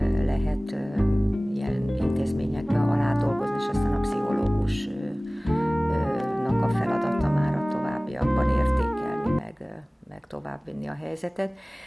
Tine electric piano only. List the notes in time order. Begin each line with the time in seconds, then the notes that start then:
Already playing: G#3 C4 D#4
0.03 G4
0.96 G#3 C4 D#4 G4
1.33 G#3 F4
1.67 C4 G#4
1.89 D#4 C5
2.00 A3 C4 D#4 G4
2.69 G#3 C4 D4 F4
3.73 G#3 C4 D4 G5
4.29 G#3 C4 D4 F4
5.45 G3 A#3 D4 F4
6.49 G3 A#3 D4 G4
7.04 G3 A#3 F4 D5
7.14 G4
8.21 A#3 D4 D#4 F4
9.25 A#3 D4 D#4 F4